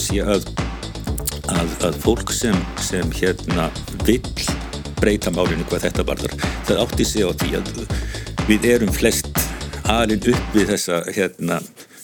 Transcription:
0.09 analog synth bass A1, kick, closed hi-hat, tambourine
0.22 analog synth bass A1, closed hi-hat
0.34 analog synth bass A1, closed hi-hat, tambourine
0.46 analog synth bass A1, closed hi-hat, tambourine
0.58 analog synth bass A1, kick, snare, clap, closed hi-hat, tambourine
0.83 analog synth bass A1, closed hi-hat, tambourine
0.95 analog synth bass A1, closed hi-hat, tambourine
1.07 analog synth bass D2, kick, closed hi-hat, tambourine
1.19 analog synth bass D2
1.31 analog synth bass D2, closed hi-hat, tambourine
1.44 analog synth bass D2, closed hi-hat, tambourine
1.56 analog synth bass D2, kick, snare, clap, closed hi-hat, tambourine
1.68 closed hi-hat, tambourine
1.80 analog synth bass D2, closed hi-hat, tambourine
1.92 analog synth bass D2, closed hi-hat, tambourine
2.05 analog synth bass G1, kick, closed hi-hat, tambourine
2.17 analog synth bass G2, closed hi-hat
2.29 analog synth bass G1, closed hi-hat, tambourine
2.41 analog synth bass G1, closed hi-hat, tambourine
2.53 analog synth bass G2, kick, snare, clap, closed hi-hat, tambourine
2.78 analog synth bass G1, clap, closed hi-hat, tambourine
2.90 analog synth bass G1, closed hi-hat, tambourine
3.02 analog synth bass G1, kick, closed hi-hat, tambourine
3.14 analog synth bass G1
3.27 analog synth bass G1, closed hi-hat, tambourine
3.39 analog synth bass G1, closed hi-hat, tambourine
3.51 analog synth bass D1, kick, snare, clap, closed hi-hat, tambourine
3.63 closed hi-hat, tambourine
3.75 analog synth bass D1, closed hi-hat, tambourine
3.88 analog synth bass D1, closed hi-hat, tambourine
4.00 analog synth bass D2, kick, closed hi-hat, tambourine
4.12 analog synth bass D1, closed hi-hat, tambourine
4.24 analog synth bass D1, kick, closed hi-hat, tambourine
4.36 analog synth bass D1, closed hi-hat, tambourine
4.49 analog synth bass D2, kick, snare, clap, closed hi-hat, tambourine
4.61 closed hi-hat, tambourine
4.73 analog synth bass D2, closed hi-hat, tambourine
4.85 analog synth bass D2, closed hi-hat, tambourine
4.97 analog synth bass G1, kick, closed hi-hat, tambourine
5.09 analog synth bass G1, closed hi-hat, tambourine
5.22 analog synth bass G1, closed hi-hat, tambourine
5.34 analog synth bass G1, closed hi-hat, tambourine
5.46 analog synth bass G1, kick, snare, clap, closed hi-hat, tambourine
5.58 closed hi-hat, tambourine
5.70 analog synth bass G1, closed hi-hat, tambourine
5.83 analog synth bass G1, closed hi-hat, tambourine
5.95 analog synth bass D2, kick, closed hi-hat, tambourine
6.07 analog synth bass D1, closed hi-hat
6.19 analog synth bass D2, closed hi-hat, tambourine
6.32 analog synth bass D2, closed hi-hat, tambourine
6.44 analog synth bass D1, kick, snare, clap, closed hi-hat, tambourine
6.68 analog synth bass D2, clap, closed hi-hat, tambourine
6.80 analog synth bass D2, closed hi-hat, tambourine
6.92 analog synth bass D2, kick, closed hi-hat, tambourine
7.05 analog synth bass D2
7.17 analog synth bass D2, closed hi-hat, tambourine
7.29 analog synth bass D2, closed hi-hat, tambourine
7.41 analog synth bass A1, kick, snare, clap, closed hi-hat, tambourine
7.53 closed hi-hat, tambourine
7.65 analog synth bass A1, closed hi-hat, tambourine
7.78 analog synth bass A1, closed hi-hat, tambourine
7.90 analog synth bass A1, kick, closed hi-hat, tambourine
8.02 analog synth bass A1, closed hi-hat
8.14 analog synth bass A1, closed hi-hat, tambourine
8.26 analog synth bass A1, closed hi-hat, tambourine
8.39 analog synth bass A1, kick, snare, clap, closed hi-hat, tambourine
8.63 analog synth bass A1, closed hi-hat, tambourine
8.75 analog synth bass A1, closed hi-hat, tambourine
8.87 analog synth bass D2, kick, closed hi-hat, tambourine
9.00 analog synth bass D2
9.12 analog synth bass D2, closed hi-hat, tambourine
9.24 analog synth bass D2, closed hi-hat, tambourine
9.36 analog synth bass D2, kick, snare, clap, closed hi-hat, tambourine
9.49 closed hi-hat, tambourine
9.61 analog synth bass D2, closed hi-hat, tambourine
9.73 analog synth bass D2, closed hi-hat, tambourine
9.85 analog synth bass G1, kick, closed hi-hat, tambourine
9.97 analog synth bass G2, closed hi-hat
10.10 analog synth bass G1, closed hi-hat, tambourine
10.22 analog synth bass G1, closed hi-hat, tambourine
10.34 analog synth bass G2, kick, snare, clap, closed hi-hat, tambourine
10.58 analog synth bass G1, clap, closed hi-hat, tambourine

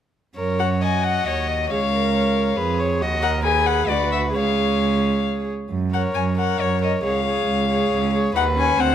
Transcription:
0.36 cello F#2, viola A#4, violin C#5
0.59 viola F#4, violin F#5
0.82 violin D#5 G#5
1.04 violin F#5
1.27 cello D#2, violin C#5
1.48 violin D#5
1.70 cello C#2, viola G#4, violin C#5 F5
1.92 viola A#4
2.15 violin C#5
2.57 cello F2, viola G#4, violin B4
2.80 violin C#5
3.01 cello D#2, viola F#4, violin D#5
3.22 viola A#4, violin F#5
3.44 viola G#4, violin B4 G#5
3.66 violin F#5
3.88 cello D2, viola F#4, violin B4 D5
4.12 violin E5
4.33 cello C#2, viola G#4, violin C#5 F5
5.70 cello F#2
5.92 viola A#4, violin C#5 F#5
6.14 cello F#2, violin G#5
6.37 viola A#4, violin C#5 F#5
6.60 cello F#2, violin C#5
6.81 viola A#4, violin C#5 D#5
7.03 cello C#2, viola G#4, violin C#5 F5
7.25 viola G#4, violin C#5
7.47 cello C#2
7.68 viola G#4, violin C#5
7.91 cello C#2
8.13 viola G#4, violin C#5
8.35 cello D#2, viola D#4, violin B4 F#5
8.56 viola C#4, violin G#5
8.78 cello D2, viola C4, violin C5 F#5

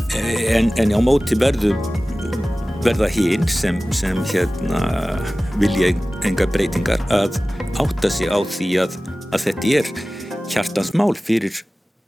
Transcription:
Already playing: detuned saw bass D#2, synth stab F4 C5
0.11 marimba D#4, djembe slap, shaker
0.22 detuned saw bass F2, marimba F3, synth stab C#4 D#4 F4 G#4 C5, muted conga, high conga
0.36 cross-stick, djembe tone, shaker
0.47 detuned saw bass D#2, analog synth pad D#3 A#3 F4 G#4, marimba F3, synth stab A#3 D#4 F4 G#4 C#5, kick, djembe tone, shaker
0.61 shaker
0.72 marimba F3, muted conga, high conga
0.85 mid tom, djembe tone, low conga, shaker
0.96 marimba C3, kick, shaker
1.10 muted conga, djembe tone, shaker
1.20 marimba F4, low conga, djembe bass
1.34 shaker
1.45 marimba F3, kick, muted conga, high conga, djembe tone, shaker
1.58 djembe slap, shaker
1.69 detuned saw bass D#2, marimba G#3, synth stab A#3 D#4 F4 G#4 C#5, mid tom, djembe tone, high conga, djembe bass
1.84 muted conga, shaker
1.95 marimba A#3, kick, mid tom, shaker
2.08 high conga, djembe tone, shaker
2.19 marimba F4, muted conga
2.33 cross-stick, djembe tone, shaker
2.44 marimba F3, synth stab A#3 D#4 F4 G#4 C#5, kick, shaker
2.58 shaker
2.68 marimba F3, muted conga, djembe tone, high conga
2.82 mid tom, low conga, shaker
2.93 marimba C3, kick, djembe tone, shaker
3.07 muted conga, shaker
3.17 marimba F4, high conga, djembe bass, low conga
3.31 djembe tone, shaker
3.42 detuned saw bass D#2, marimba F3, kick, muted conga, low conga, shaker
3.55 djembe slap, djembe tone, high conga, shaker
3.67 marimba G#3
3.80 muted conga, low conga, shaker
3.91 marimba A#3, kick, djembe tone, shaker
4.05 djembe slap, shaker
4.16 detuned saw bass G#2, synth stab A#3 D#4 F4 G#4 C#5, marimba F4, muted conga, high conga, djembe tone
4.29 cross-stick, shaker
4.40 detuned saw bass G1, analog synth pad D3 G3 G4 A#4, marimba F3, synth stab A#3 C#4 F4 G4 C#5, kick, shaker
4.54 djembe tone, shaker
4.65 marimba F3, muted conga, high conga
4.78 mid tom, djembe tone, low conga, shaker
4.90 marimba C3, kick, shaker
5.03 muted conga, shaker
5.13 marimba F4, djembe tone, low conga, djembe bass
5.28 shaker
5.38 marimba F3, kick, muted conga, djembe tone, high conga, shaker
5.52 djembe slap, shaker
5.63 detuned saw bass G1, marimba G3, synth stab A#3 C#4 F4 G4 C#5, mid tom, high conga, djembe bass
5.77 muted conga, djembe tone, shaker
5.88 marimba A#3, kick, mid tom, shaker
6.00 djembe tone, high conga, shaker
6.13 marimba F4, muted conga
6.26 cross-stick, shaker
6.37 marimba F3, synth stab A#3 C#4 F4 G4 C#5, analog synth pad F4, kick, djembe tone, shaker
6.51 shaker
6.62 marimba F3, muted conga, djembe tone, high conga
6.75 cross-stick, mid tom, low conga, shaker
6.86 marimba C3, kick, shaker
7.00 djembe slap, muted conga, djembe tone, shaker
7.10 marimba F4, high conga, low conga, djembe bass
7.25 djembe tone, shaker
7.35 detuned saw bass G1, marimba F3, kick, muted conga, low conga, shaker
7.49 djembe slap, high conga, shaker
7.60 marimba A#3, cross-stick, mid tom, djembe tone
7.73 muted conga, low conga, shaker
7.85 marimba F3, kick, djembe tone, shaker
7.97 djembe slap, shaker
8.09 detuned saw bass A#1, marimba F3, synth stab A#3 C#4 F4 G4 C#5, muted conga, high conga
8.23 marimba C4, cross-stick, djembe tone, shaker
8.34 analog synth pad F3 G#3 C4 G4, marimba F3, synth stab G#3 D#4 F4 G4 C5, djembe tone, shaker
8.48 shaker
8.59 marimba F3
8.72 djembe tone, shaker
8.83 marimba C3, shaker
8.96 djembe tone, shaker
9.07 marimba F4, djembe bass
9.21 shaker
9.32 marimba F3, djembe tone, shaker
9.46 djembe slap, shaker
9.57 marimba G#3, synth stab G#3 D#4 F4 G4 C5, djembe tone, djembe bass
9.71 shaker
9.82 marimba A#3, shaker
9.95 djembe tone, shaker
10.06 marimba F4
10.20 djembe tone, shaker
10.31 marimba F3, synth stab G#3 D#4 F4 G4 C5, shaker
10.44 shaker
10.55 marimba F3, djembe tone
10.69 shaker
10.80 marimba C3, djembe tone, shaker

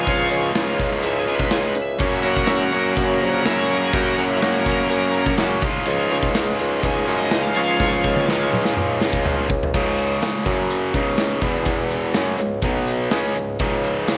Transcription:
Already playing: overdriven electric guitar C#2 G#2 C#3 G#3 C#4 F4, tonewheel organ F3 G#3 C#4
0.07 bassoon C#2, tonewheel organ F4 C#5, kick, closed hi-hat
0.31 bassoon C#2, closed hi-hat
0.54 overdriven electric guitar C#2 G#2 C#3 G#3 F4, bassoon C#2, tonewheel organ F3 G#3 C#4, snare, closed hi-hat
0.80 kick, closed hi-hat
0.91 snare
1.03 bassoon C#2, tonewheel organ E4, closed hi-hat
1.19 tonewheel organ G#4
1.27 overdriven electric guitar C#2 G#2 C#3 G#3 F4, closed hi-hat
1.35 tonewheel organ B4
1.39 kick
1.51 bassoon C#2, tonewheel organ G#4, snare, closed hi-hat
1.67 tonewheel organ B4
1.75 bassoon C#2, closed hi-hat
1.82 tonewheel organ E5
1.99 overdriven electric guitar F#2 C#3 F#3 A#3 C#4 F#4, bassoon F#2, tonewheel organ C#5, kick, closed hi-hat, tambourine
2.13 tonewheel organ E5, tambourine
2.23 bassoon F#2, tonewheel organ F#3 A#3 C#4, closed hi-hat
2.32 tonewheel organ F#5
2.37 kick
2.46 bassoon F#2, tonewheel organ E5, snare, closed hi-hat, tambourine
2.62 tonewheel organ F#5, tambourine
2.72 bassoon F#2, overdriven electric guitar F#2 C#3 F#3 A#3 C#4 F#4, closed hi-hat, tambourine
2.86 tambourine
2.96 bassoon F#2, kick, closed hi-hat, tambourine
3.21 bassoon A#1, closed hi-hat, tambourine
3.29 tonewheel organ F#5
3.45 overdriven electric guitar F#2 C#3 F#3 A#3 C#4 F#4, bassoon F#2, tonewheel organ E5, snare, closed hi-hat, tambourine
3.59 tonewheel organ C#5, tambourine
3.69 closed hi-hat, tambourine
3.77 tonewheel organ G#4
3.83 tambourine
3.92 overdriven electric guitar F#2 C#3 F#3 A#3 C#4 F#4, bassoon F#2, tonewheel organ F#3 A#3 C#4 G4, kick, closed hi-hat, tambourine
4.08 tonewheel organ F#4, tambourine
4.18 bassoon F#2, closed hi-hat
4.27 tonewheel organ E4
4.42 bassoon F#2, tonewheel organ A#3 C#4, snare, closed hi-hat, tambourine
4.65 overdriven electric guitar F#2 C#3 F#3 A#3 C#4 F#4, kick, closed hi-hat, tambourine
4.80 tambourine
4.90 bassoon F#2, closed hi-hat, tambourine
5.14 closed hi-hat, tambourine
5.26 kick
5.37 overdriven electric guitar F#2 C#3 F#3 A#3 C#4 F#4, bassoon F#2, snare, closed hi-hat, tambourine
5.51 tambourine
5.62 overdriven electric guitar C#2 G#2 C#3 G#3 F4, kick, closed hi-hat, tambourine
5.74 tambourine
5.86 bassoon C#2, tonewheel organ F3 G#3 C#4, closed hi-hat, tambourine
5.98 tambourine
6.10 bassoon C#2, closed hi-hat
6.23 kick
6.33 overdriven electric guitar C#2 G#2 C#3 G#3 F4, bassoon C#2, snare, closed hi-hat, tambourine
6.48 tambourine
6.59 bassoon C#2, closed hi-hat
6.72 tambourine
6.81 bassoon C#2, tonewheel organ G4, kick, closed hi-hat, tambourine
6.85 tonewheel organ G#4
7.06 overdriven electric guitar C#2 G#2 C#3 G#3 F4, bassoon F#2, tonewheel organ C#5, closed hi-hat, tambourine
7.17 tonewheel organ D#5
7.31 bassoon C#2, snare, closed hi-hat, tambourine
7.43 tonewheel organ F5
7.55 overdriven electric guitar C#2 G#2 C#3 G#3, tonewheel organ F3 G#3 C#4 F4 C#5, closed hi-hat, tambourine
7.59 overdriven electric guitar F4
7.70 tambourine
7.80 bassoon C#2, kick, snare, tambourine
7.93 tambourine
8.04 bassoon C#2, kick, tambourine
8.16 high tom, tambourine
8.28 overdriven electric guitar C#2 G#2 C#3 G#3 F4, bassoon C#2, snare, tambourine
8.41 tambourine
8.52 mid tom, tambourine
8.65 snare
8.76 bassoon C#2, mid tom, tambourine
8.90 tambourine
9.01 overdriven electric guitar C#2 G#2 C#3 G#3 F4, snare, tambourine
9.13 kick
9.25 bassoon C#2, floor tom, tambourine
9.48 bassoon C#2, kick, tambourine
9.60 floor tom, tambourine
9.74 bassoon C#2, overdriven electric guitar C#2 G#2 C#3, kick, crash
9.99 closed hi-hat
10.22 snare, closed hi-hat
10.45 overdriven electric guitar F#2 C#3 F#3, bassoon F#2, kick, closed hi-hat
10.70 closed hi-hat
10.93 overdriven electric guitar C#2 G#2 C#3, bassoon C#2, kick, closed hi-hat
11.18 snare, closed hi-hat
11.42 overdriven electric guitar E2 B2 E3, bassoon E2, kick, closed hi-hat
11.65 kick, closed hi-hat
11.91 closed hi-hat
12.14 overdriven electric guitar F#2 C#3 F#3, bassoon F#2, snare, closed hi-hat
12.38 bassoon C#2, overdriven electric guitar C#2 G#2, closed hi-hat
12.62 bassoon B1, overdriven electric guitar B2 F#3 B3, kick, closed hi-hat
12.87 closed hi-hat
13.11 bassoon C#2, overdriven electric guitar C#3 G#3 C#4, snare, closed hi-hat
13.36 bassoon C#2, overdriven electric guitar C#2 G#2, closed hi-hat
13.59 bassoon C#2, overdriven electric guitar C#2 G#2 C#3, kick, closed hi-hat
13.84 closed hi-hat
14.08 snare, closed hi-hat

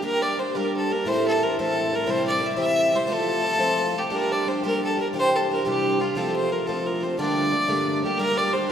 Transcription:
0.02 twelve-string acoustic guitar G3 A#3 D4 G4, fiddle A#4
0.22 fiddle D5
0.37 twelve-string acoustic guitar G3 A#3 D4 G4, fiddle C5
0.55 twelve-string acoustic guitar G3 A#3 D4 G4, fiddle A#4
0.77 fiddle A4
0.90 twelve-string acoustic guitar A#3 D4 G4, fiddle A#4
1.05 twelve-string acoustic guitar A2 E3 A3 C4 E4, fiddle C5
1.28 fiddle A4
1.41 twelve-string acoustic guitar E3 A3 C4 E4, fiddle A#4
1.59 twelve-string acoustic guitar A2 E3 A3 C4 E4, fiddle A4
1.90 twelve-string acoustic guitar A3 C4 E4
1.95 fiddle A#4
2.06 twelve-string acoustic guitar C3 E3 G3 C4 E4
2.10 fiddle C5
2.27 fiddle D5
2.40 twelve-string acoustic guitar E3 G3 C4 E4
2.46 fiddle E5
2.56 twelve-string acoustic guitar C3 E3 G3 C4 E4, fiddle E5
2.92 twelve-string acoustic guitar G3 C4 E4, fiddle C5
3.07 twelve-string acoustic guitar F3 A3 C4 F4
3.12 fiddle A4
3.42 twelve-string acoustic guitar F3 A3 C4 F4
3.58 twelve-string acoustic guitar F3 A3 C4 F4
3.93 twelve-string acoustic guitar A3 C4 F4
3.98 fiddle G4
4.10 twelve-string acoustic guitar G3 A#3 D4 G4
4.15 fiddle A#4
4.32 fiddle D5
4.45 twelve-string acoustic guitar G3 A#3 D4 G4, fiddle C5
4.63 twelve-string acoustic guitar G3 A#3 D4 G4, fiddle A#4
4.84 fiddle A4
4.97 twelve-string acoustic guitar A#3 D4 G4, fiddle A#4
5.13 twelve-string acoustic guitar C3 E3 G3 D4 G4
5.19 fiddle C5
5.36 fiddle A4
5.49 twelve-string acoustic guitar E3 G3 D4 G4, fiddle A#4
5.65 twelve-string acoustic guitar C3 E3 G3 D4 G4, fiddle G4
6.00 twelve-string acoustic guitar G3 D4 G4, fiddle F4
6.15 twelve-string acoustic guitar F3 A3 C4 F4, fiddle A4
6.36 fiddle C5
6.49 twelve-string acoustic guitar F3 A3 C4 F4, fiddle A#4
6.66 twelve-string acoustic guitar F3 A3 C4 F4, fiddle A4
6.86 fiddle A#4
7.00 twelve-string acoustic guitar A3 C4 F4, fiddle C5
7.18 twelve-string acoustic guitar G2 D3 G3 A3 A#3 D4, fiddle D5
7.50 twelve-string acoustic guitar G3 A3 A#3 D4
7.68 twelve-string acoustic guitar G2 D3 G3 A3 A#3 D4
8.03 twelve-string acoustic guitar G3 A3 A#3 D4, fiddle G4
8.18 twelve-string acoustic guitar G3 A#3 D4 G4, fiddle A#4
8.37 fiddle D5
8.53 twelve-string acoustic guitar G3 A#3 D4 G4, fiddle C5

